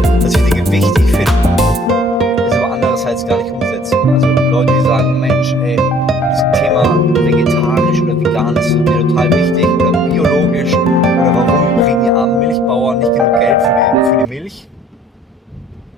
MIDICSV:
0, 0, Header, 1, 6, 480
1, 0, Start_track
1, 0, Key_signature, -2, "major"
1, 0, Tempo, 618557
1, 1467, Time_signature, 4, 2, 24, 8
1, 11058, End_track
2, 0, Start_track
2, 0, Title_t, "Nylon-string guitar"
2, 0, Program_c, 0, 24
2, 30, Note_on_c, 0, 77, 81
2, 117, Note_off_c, 0, 77, 0
2, 270, Note_on_c, 0, 74, 80
2, 357, Note_off_c, 0, 74, 0
2, 642, Note_on_c, 0, 72, 73
2, 713, Note_off_c, 0, 72, 0
2, 882, Note_on_c, 0, 74, 81
2, 953, Note_off_c, 0, 74, 0
2, 1229, Note_on_c, 0, 72, 76
2, 1316, Note_off_c, 0, 72, 0
2, 1470, Note_on_c, 0, 72, 80
2, 1557, Note_off_c, 0, 72, 0
2, 1710, Note_on_c, 0, 70, 78
2, 1797, Note_off_c, 0, 70, 0
2, 1843, Note_on_c, 0, 70, 68
2, 1913, Note_off_c, 0, 70, 0
2, 1951, Note_on_c, 0, 74, 82
2, 2038, Note_off_c, 0, 74, 0
2, 2191, Note_on_c, 0, 72, 73
2, 2278, Note_off_c, 0, 72, 0
2, 2563, Note_on_c, 0, 70, 63
2, 2633, Note_off_c, 0, 70, 0
2, 2803, Note_on_c, 0, 74, 69
2, 2874, Note_off_c, 0, 74, 0
2, 3042, Note_on_c, 0, 72, 77
2, 3113, Note_off_c, 0, 72, 0
2, 3282, Note_on_c, 0, 74, 66
2, 3353, Note_off_c, 0, 74, 0
2, 3390, Note_on_c, 0, 74, 81
2, 3477, Note_off_c, 0, 74, 0
2, 3630, Note_on_c, 0, 72, 74
2, 3716, Note_off_c, 0, 72, 0
2, 3762, Note_on_c, 0, 72, 65
2, 3833, Note_off_c, 0, 72, 0
2, 3870, Note_on_c, 0, 75, 72
2, 3957, Note_off_c, 0, 75, 0
2, 4111, Note_on_c, 0, 74, 72
2, 4197, Note_off_c, 0, 74, 0
2, 4482, Note_on_c, 0, 72, 65
2, 4553, Note_off_c, 0, 72, 0
2, 4723, Note_on_c, 0, 75, 76
2, 4793, Note_off_c, 0, 75, 0
2, 5071, Note_on_c, 0, 74, 70
2, 5157, Note_off_c, 0, 74, 0
2, 5310, Note_on_c, 0, 72, 82
2, 5397, Note_off_c, 0, 72, 0
2, 5550, Note_on_c, 0, 70, 80
2, 5637, Note_off_c, 0, 70, 0
2, 5682, Note_on_c, 0, 70, 70
2, 5753, Note_off_c, 0, 70, 0
2, 5789, Note_on_c, 0, 74, 82
2, 5876, Note_off_c, 0, 74, 0
2, 6030, Note_on_c, 0, 72, 72
2, 6117, Note_off_c, 0, 72, 0
2, 6402, Note_on_c, 0, 70, 63
2, 6473, Note_off_c, 0, 70, 0
2, 6643, Note_on_c, 0, 74, 71
2, 6713, Note_off_c, 0, 74, 0
2, 6882, Note_on_c, 0, 72, 76
2, 6953, Note_off_c, 0, 72, 0
2, 7122, Note_on_c, 0, 74, 69
2, 7193, Note_off_c, 0, 74, 0
2, 7230, Note_on_c, 0, 74, 86
2, 7317, Note_off_c, 0, 74, 0
2, 7471, Note_on_c, 0, 72, 74
2, 7557, Note_off_c, 0, 72, 0
2, 7602, Note_on_c, 0, 72, 66
2, 7673, Note_off_c, 0, 72, 0
2, 7711, Note_on_c, 0, 77, 76
2, 7797, Note_off_c, 0, 77, 0
2, 7951, Note_on_c, 0, 74, 75
2, 8037, Note_off_c, 0, 74, 0
2, 8323, Note_on_c, 0, 72, 66
2, 8393, Note_off_c, 0, 72, 0
2, 8563, Note_on_c, 0, 74, 78
2, 8633, Note_off_c, 0, 74, 0
2, 8910, Note_on_c, 0, 72, 71
2, 8997, Note_off_c, 0, 72, 0
2, 11058, End_track
3, 0, Start_track
3, 0, Title_t, "Tine electric piano"
3, 0, Program_c, 1, 4
3, 0, Control_c, 1, 64, 127
3, 0, Note_on_c, 1, 53, 81
3, 0, Note_on_c, 1, 65, 74
3, 0, Note_on_c, 1, 67, 68
3, 0, Note_on_c, 1, 69, 86
3, 989, Note_on_c, 1, 77, 75
3, 1111, Note_off_c, 1, 77, 0
3, 1120, Note_on_c, 1, 79, 70
3, 1220, Note_off_c, 1, 79, 0
3, 1228, Note_on_c, 1, 81, 73
3, 1427, Note_off_c, 1, 53, 0
3, 1433, Note_off_c, 1, 65, 0
3, 1440, Note_off_c, 1, 67, 0
3, 1448, Note_on_c, 1, 58, 67
3, 1451, Note_off_c, 1, 81, 0
3, 1461, Note_on_c, 1, 70, 63
3, 1472, Note_off_c, 1, 69, 0
3, 1473, Note_on_c, 1, 71, 53
3, 1477, Control_c, 1, 64, 0
3, 1487, Note_on_c, 1, 77, 77
3, 1524, Note_on_c, 1, 72, 63
3, 1526, Note_off_c, 1, 71, 0
3, 1595, Control_c, 1, 64, 127
3, 3107, Note_off_c, 1, 58, 0
3, 3113, Note_off_c, 1, 70, 0
3, 3126, Note_off_c, 1, 77, 0
3, 3128, Note_on_c, 1, 48, 73
3, 3141, Note_on_c, 1, 60, 68
3, 3145, Note_off_c, 1, 72, 0
3, 3154, Note_on_c, 1, 63, 66
3, 3158, Control_c, 1, 64, 0
3, 3167, Note_on_c, 1, 74, 78
3, 3307, Control_c, 1, 64, 127
3, 4568, Note_off_c, 1, 74, 0
3, 4588, Note_on_c, 1, 79, 68
3, 4811, Note_off_c, 1, 79, 0
3, 4827, Note_on_c, 1, 77, 71
3, 4827, Note_on_c, 1, 79, 63
3, 4832, Note_on_c, 1, 75, 51
3, 4950, Note_off_c, 1, 75, 0
3, 4950, Note_off_c, 1, 77, 0
3, 4959, Note_on_c, 1, 75, 69
3, 5027, Note_off_c, 1, 48, 0
3, 5033, Note_off_c, 1, 60, 0
3, 5040, Note_off_c, 1, 63, 0
3, 5055, Note_off_c, 1, 79, 0
3, 5060, Note_off_c, 1, 75, 0
3, 5068, Note_on_c, 1, 74, 70
3, 5068, Note_on_c, 1, 75, 70
3, 5073, Note_on_c, 1, 72, 57
3, 5189, Note_off_c, 1, 72, 0
3, 5193, Note_off_c, 1, 75, 0
3, 5199, Note_on_c, 1, 72, 66
3, 5203, Note_on_c, 1, 69, 55
3, 5288, Note_on_c, 1, 51, 68
3, 5291, Note_off_c, 1, 74, 0
3, 5300, Note_on_c, 1, 58, 63
3, 5314, Note_on_c, 1, 65, 66
3, 5318, Control_c, 1, 64, 0
3, 5327, Note_on_c, 1, 66, 79
3, 5427, Note_off_c, 1, 72, 0
3, 5430, Note_off_c, 1, 69, 0
3, 5451, Control_c, 1, 64, 127
3, 6709, Note_off_c, 1, 51, 0
3, 6715, Note_off_c, 1, 58, 0
3, 6722, Note_off_c, 1, 65, 0
3, 6729, Note_off_c, 1, 66, 0
3, 6738, Note_on_c, 1, 51, 51
3, 6745, Note_on_c, 1, 58, 50
3, 6752, Note_on_c, 1, 65, 47
3, 6758, Note_on_c, 1, 66, 58
3, 7209, Note_on_c, 1, 53, 70
3, 7222, Note_on_c, 1, 60, 64
3, 7223, Note_off_c, 1, 51, 0
3, 7226, Note_off_c, 1, 58, 0
3, 7230, Note_off_c, 1, 65, 0
3, 7233, Note_off_c, 1, 66, 0
3, 7235, Note_on_c, 1, 67, 67
3, 7237, Control_c, 1, 64, 0
3, 7247, Note_on_c, 1, 69, 78
3, 7374, Control_c, 1, 64, 127
3, 8394, Note_off_c, 1, 53, 0
3, 8401, Note_off_c, 1, 60, 0
3, 8407, Note_off_c, 1, 67, 0
3, 8413, Note_off_c, 1, 69, 0
3, 8419, Note_on_c, 1, 53, 52
3, 8426, Note_on_c, 1, 60, 51
3, 8429, Note_on_c, 1, 81, 68
3, 8432, Note_on_c, 1, 67, 52
3, 8439, Note_on_c, 1, 72, 58
3, 8551, Note_off_c, 1, 81, 0
3, 8561, Note_on_c, 1, 79, 67
3, 8661, Note_off_c, 1, 79, 0
3, 8669, Note_on_c, 1, 77, 69
3, 8892, Note_off_c, 1, 77, 0
3, 8908, Note_on_c, 1, 74, 68
3, 9128, Note_on_c, 1, 58, 79
3, 9131, Note_off_c, 1, 74, 0
3, 9141, Note_on_c, 1, 70, 70
3, 9143, Note_off_c, 1, 53, 0
3, 9144, Note_off_c, 1, 72, 0
3, 9147, Note_off_c, 1, 60, 0
3, 9150, Note_off_c, 1, 67, 0
3, 9154, Note_on_c, 1, 72, 72
3, 9159, Control_c, 1, 64, 0
3, 9167, Note_on_c, 1, 77, 87
3, 9306, Control_c, 1, 64, 127
3, 10085, Note_off_c, 1, 70, 0
3, 10091, Note_off_c, 1, 72, 0
3, 10098, Note_off_c, 1, 77, 0
3, 10107, Note_on_c, 1, 74, 66
3, 10112, Note_on_c, 1, 70, 55
3, 10233, Note_off_c, 1, 74, 0
3, 10236, Note_off_c, 1, 70, 0
3, 10240, Note_on_c, 1, 79, 73
3, 10244, Note_on_c, 1, 75, 60
3, 10342, Note_off_c, 1, 79, 0
3, 10345, Note_off_c, 1, 75, 0
3, 10347, Note_on_c, 1, 77, 76
3, 10351, Note_on_c, 1, 74, 65
3, 10473, Note_off_c, 1, 77, 0
3, 10475, Note_off_c, 1, 74, 0
3, 10480, Note_on_c, 1, 79, 72
3, 10485, Note_on_c, 1, 75, 60
3, 10582, Note_off_c, 1, 79, 0
3, 10585, Note_off_c, 1, 75, 0
3, 10589, Note_on_c, 1, 81, 73
3, 10593, Note_on_c, 1, 77, 59
3, 10714, Note_off_c, 1, 81, 0
3, 10716, Note_off_c, 1, 77, 0
3, 10720, Note_on_c, 1, 82, 62
3, 10725, Note_on_c, 1, 79, 56
3, 10787, Note_off_c, 1, 58, 0
3, 10808, Note_on_c, 1, 60, 80
3, 10821, Note_on_c, 1, 67, 72
3, 10833, Note_on_c, 1, 74, 73
3, 10836, Control_c, 1, 64, 0
3, 10846, Note_on_c, 1, 75, 85
3, 10948, Note_off_c, 1, 82, 0
3, 10951, Note_off_c, 1, 79, 0
3, 10963, Control_c, 1, 64, 127
3, 11058, Note_off_c, 1, 60, 0
3, 11058, Note_off_c, 1, 67, 0
3, 11058, Note_off_c, 1, 74, 0
3, 11058, Note_off_c, 1, 75, 0
3, 11058, End_track
4, 0, Start_track
4, 0, Title_t, "Fingered electric bass"
4, 0, Program_c, 2, 33
4, 400, Note_on_c, 2, 41, 96
4, 476, Note_off_c, 2, 41, 0
4, 508, Note_on_c, 2, 43, 100
4, 677, Note_off_c, 2, 43, 0
4, 879, Note_on_c, 2, 43, 96
4, 955, Note_off_c, 2, 43, 0
4, 1120, Note_on_c, 2, 41, 96
4, 1196, Note_off_c, 2, 41, 0
4, 1227, Note_on_c, 2, 33, 96
4, 1320, Note_off_c, 2, 33, 0
4, 11058, End_track
5, 0, Start_track
5, 0, Title_t, "Swell"
5, 0, Program_c, 3, 103
5, 5308, Note_on_c, 3, 60, 85
5, 9148, Note_off_c, 3, 60, 0
5, 11058, End_track
6, 0, Start_track
6, 0, Title_t, "Drums"
6, 29, Note_on_c, 9, 36, 95
6, 34, Note_on_c, 9, 64, 78
6, 36, Note_on_c, 9, 82, 70
6, 106, Note_off_c, 9, 36, 0
6, 112, Note_off_c, 9, 64, 0
6, 114, Note_off_c, 9, 82, 0
6, 161, Note_on_c, 9, 82, 56
6, 165, Note_on_c, 9, 63, 81
6, 239, Note_off_c, 9, 82, 0
6, 242, Note_off_c, 9, 63, 0
6, 265, Note_on_c, 9, 46, 68
6, 265, Note_on_c, 9, 82, 49
6, 267, Note_on_c, 9, 37, 102
6, 268, Note_on_c, 9, 36, 97
6, 270, Note_on_c, 9, 64, 68
6, 343, Note_off_c, 9, 46, 0
6, 343, Note_off_c, 9, 82, 0
6, 345, Note_off_c, 9, 36, 0
6, 345, Note_off_c, 9, 37, 0
6, 347, Note_off_c, 9, 64, 0
6, 397, Note_on_c, 9, 82, 102
6, 400, Note_on_c, 9, 37, 110
6, 407, Note_on_c, 9, 63, 63
6, 475, Note_off_c, 9, 82, 0
6, 477, Note_off_c, 9, 37, 0
6, 485, Note_off_c, 9, 63, 0
6, 510, Note_on_c, 9, 82, 79
6, 588, Note_off_c, 9, 82, 0
6, 631, Note_on_c, 9, 82, 49
6, 709, Note_off_c, 9, 82, 0
6, 742, Note_on_c, 9, 37, 98
6, 749, Note_on_c, 9, 36, 100
6, 750, Note_on_c, 9, 63, 82
6, 754, Note_on_c, 9, 82, 54
6, 820, Note_off_c, 9, 37, 0
6, 826, Note_off_c, 9, 36, 0
6, 828, Note_off_c, 9, 63, 0
6, 832, Note_off_c, 9, 82, 0
6, 882, Note_on_c, 9, 82, 87
6, 884, Note_on_c, 9, 63, 79
6, 960, Note_off_c, 9, 82, 0
6, 962, Note_off_c, 9, 63, 0
6, 980, Note_on_c, 9, 82, 84
6, 986, Note_on_c, 9, 37, 100
6, 986, Note_on_c, 9, 39, 100
6, 987, Note_on_c, 9, 36, 105
6, 1058, Note_off_c, 9, 82, 0
6, 1064, Note_off_c, 9, 36, 0
6, 1064, Note_off_c, 9, 37, 0
6, 1064, Note_off_c, 9, 39, 0
6, 1114, Note_on_c, 9, 82, 55
6, 1119, Note_on_c, 9, 63, 85
6, 1191, Note_off_c, 9, 82, 0
6, 1197, Note_off_c, 9, 63, 0
6, 1228, Note_on_c, 9, 46, 79
6, 1228, Note_on_c, 9, 82, 56
6, 1305, Note_off_c, 9, 46, 0
6, 1305, Note_off_c, 9, 82, 0
6, 1359, Note_on_c, 9, 82, 93
6, 1436, Note_off_c, 9, 82, 0
6, 5316, Note_on_c, 9, 64, 69
6, 5394, Note_off_c, 9, 64, 0
6, 5555, Note_on_c, 9, 63, 81
6, 5633, Note_off_c, 9, 63, 0
6, 5924, Note_on_c, 9, 63, 75
6, 6002, Note_off_c, 9, 63, 0
6, 6029, Note_on_c, 9, 64, 61
6, 6106, Note_off_c, 9, 64, 0
6, 6166, Note_on_c, 9, 63, 57
6, 6244, Note_off_c, 9, 63, 0
6, 6509, Note_on_c, 9, 63, 76
6, 6587, Note_off_c, 9, 63, 0
6, 6644, Note_on_c, 9, 63, 72
6, 6721, Note_off_c, 9, 63, 0
6, 6878, Note_on_c, 9, 63, 81
6, 6956, Note_off_c, 9, 63, 0
6, 7236, Note_on_c, 9, 64, 72
6, 7313, Note_off_c, 9, 64, 0
6, 7476, Note_on_c, 9, 63, 78
6, 7554, Note_off_c, 9, 63, 0
6, 7844, Note_on_c, 9, 63, 71
6, 7922, Note_off_c, 9, 63, 0
6, 7950, Note_on_c, 9, 64, 64
6, 8027, Note_off_c, 9, 64, 0
6, 8088, Note_on_c, 9, 63, 59
6, 8165, Note_off_c, 9, 63, 0
6, 8430, Note_on_c, 9, 63, 75
6, 8508, Note_off_c, 9, 63, 0
6, 8564, Note_on_c, 9, 63, 74
6, 8641, Note_off_c, 9, 63, 0
6, 8800, Note_on_c, 9, 63, 77
6, 8877, Note_off_c, 9, 63, 0
6, 11058, End_track
0, 0, End_of_file